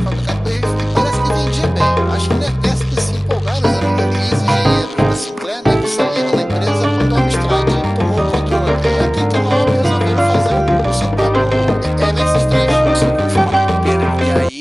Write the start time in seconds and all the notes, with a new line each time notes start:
Already playing: B1
0.12 low bongo, high conga, high timbale
0.29 G#1, low bongo, high conga, high timbale, low timbale, short guiro
0.46 low bongo, high conga, short guiro
0.62 G#3 C4 D#4, high bongo, high conga, high timbale, long guiro
0.80 high conga, high timbale
0.96 B4 B5, high bongo, high conga, low timbale, short guiro
1.13 C2 G#3 C4 D#4, high timbale, short guiro
1.30 G#4 C5 D#5 G#5, high bongo, high conga, high timbale, long guiro
1.47 high conga, high timbale
1.63 F2, high bongo, low bongo, high conga, high timbale, low timbale, short guiro
1.80 C5 D#5 G#5 C6, high conga, short guiro
1.97 G3 G#3 F4, high bongo, high conga, high timbale, long guiro
2.14 high bongo, high conga
2.31 high bongo, high conga, high timbale, low timbale, short guiro
2.47 C2, high conga, high timbale, short guiro
2.64 high bongo, high conga, low conga, high timbale, long guiro
2.81 high bongo, high conga, high timbale
2.97 G1, high bongo, low bongo, high conga, high timbale, low timbale, short guiro
3.14 high bongo, high conga, short guiro
3.31 high bongo, high conga, high timbale, long guiro
3.48 high conga, high timbale
3.64 B4 F5 G5 B5, high bongo, high conga, low timbale, short guiro
3.81 G2 F3 B3 D4, high timbale, short guiro
3.98 G4 B4 D5 G5, high bongo, high conga, high timbale, long guiro
4.15 high conga, high timbale
4.31 G#2, high bongo, low bongo, high conga, high timbale, low timbale, short guiro
4.48 B4 F5 G5 B5, high conga, short guiro
4.64 G#1 C4 D#4 G#4, low bongo, high conga, high timbale, long guiro
4.98 G#1 C4 D#4 G#4, low bongo, high conga, high timbale, long guiro
5.65 A1 E4 G4 A4, low bongo, high conga, high timbale, long guiro
5.83 A3 A4
5.99 C3 D3 C4 D4 C5 D5, high bongo, high conga, high timbale, long guiro
6.16 C3 C4 C5, high conga, high timbale
6.33 F3 F4 F5, high bongo, high conga, low timbale, short guiro
6.49 G#2 D3, high timbale, short guiro
6.66 G#3 D4 G#4 D5 G#5, high bongo, high conga, high timbale, long guiro
6.83 D4 D5 D6, high conga, high timbale
6.99 C2, high bongo, low bongo, high conga, high timbale, low timbale, short guiro
7.16 G3 C4 G4 C5 G5, high conga, short guiro
7.33 F3, high bongo, high conga, high timbale, long guiro
7.50 D#3 G3 D#4 G4 D#5, high bongo, high conga
7.67 D#3, high bongo, high conga, high timbale, low timbale, short guiro
7.83 G2 A#3 A#4 A#5, high conga, high timbale, short guiro
8.00 F3, high bongo, high conga, low conga, high timbale, long guiro
8.16 D#2 G3 D#4 D#5 D#6, high bongo, high conga, low conga, high timbale
8.33 D2, high bongo, low bongo, high conga, high timbale, low timbale, short guiro
8.50 F3 G3 F4 G4 F5, high bongo, high conga, short guiro
8.67 C3 D3 A#3 D4 A#4 D5, high bongo, high conga, high timbale, long guiro
8.84 C3 A#3 A#4, high conga, high timbale
9.00 F3 F4 F5, high bongo, high conga, low timbale, short guiro
9.17 G#2 D3, high timbale, short guiro
9.34 G#3 C4 G#4 C5 G#5, high bongo, high conga, high timbale, long guiro
9.51 C4 D4 C5 D5 D6, high conga, high timbale
9.67 G2, high bongo, low bongo, high conga, high timbale, low timbale, short guiro
9.84 F3 B3 F4 B4 F5, high conga, short guiro
10.01 F3, high bongo, high conga, high timbale, long guiro
10.17 D3 D4 F4 D5 F5, high bongo, high conga
10.34 D3, high bongo, high conga, high timbale, low timbale, short guiro
10.46 high bongo
10.50 D2 G3 G4 G5, high conga, high timbale, short guiro
10.57 low bongo
10.68 F3, high bongo, high conga, low conga, high timbale, long guiro
10.79 high bongo
10.84 B1 G3 D4 D5 D6, high conga, high timbale
10.90 low bongo
11.00 G#1, low bongo, high conga, high timbale, low timbale, short guiro
11.13 low bongo
11.18 D#3 G3 D#4 G4 D#5, high conga, short guiro
11.24 low bongo
11.34 C3 C4 C5, high bongo, high conga, high timbale, long guiro
11.52 C3 C4 C5, high conga, high timbale
11.68 D#3 D#4 D#5, high bongo, high conga, low timbale, short guiro
11.84 D#2 D#3, high timbale, short guiro
12.01 G#3 D#4 G#4 D#5 G#5, high bongo, high conga, high timbale, long guiro
12.18 C4 D#4 C5 D#5 C6, high conga, high timbale
12.34 C2, high bongo, low bongo, high conga, high timbale, low timbale, short guiro
12.52 D#3 C4 D#4 C5 D#5, high conga, short guiro
12.68 F3 D#4 D#5, high bongo, high conga, high timbale, long guiro
12.85 C3 C4 D#4 C5 D#5, high bongo, high conga
13.01 D#3, high bongo, high conga, high timbale, low timbale, short guiro
13.19 G2 G3 G4 D5 G5, high conga, high timbale, short guiro
13.35 F3 G4 G5, high bongo, high conga, low conga, high timbale, long guiro
13.51 G2 G3 C4 G4 C5 G5 C6, high bongo, high timbale
13.68 F2, high bongo, low bongo, high conga, high timbale, low timbale, short guiro
13.85 F3 G3 F4 G4 F5, high bongo, high conga, short guiro
14.02 C3 C4 C5, high bongo, high conga, high timbale, long guiro
14.19 C3 C4 C5, high conga, high timbale
14.35 F3 F4 F5, high bongo, high conga, low timbale, short guiro